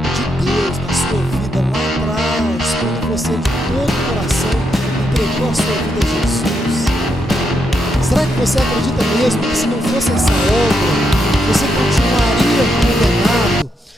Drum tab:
CC |----------------|----------------|----------------|----------------|
HH |----------------|----------------|o---o---o---o---|o---o---o---o---|
SD |----------------|----------------|----o--o----o---|----o----o--o---|
T2 |----------------|----------------|----------------|----------------|
FT |----------------|----------------|----------------|----------------|
BD |----------------|----------------|o-------o-o-----|o-------o-o-----|

CC |----------------|----------------|x---------------|----------------|
HH |o---o---o---o---|o---o-----------|----o---o---o---|o---o---o---o---|
SD |----o-------o---|----o-------o---|----o-----o-o---|----o-----o-o---|
T2 |----------------|--------------o-|----------------|----------------|
FT |----------------|---------------o|----------------|----------------|
BD |o-------o-o-----|o---------------|o-o-----o-o-----|o-o-----o-o-----|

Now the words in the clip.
de Deus na sua vida lá atrás, quando você de todo o coração entregou a sua vida a Jesus, será que você acredita mesmo que se não fosse essa obra, você continuaria condenado,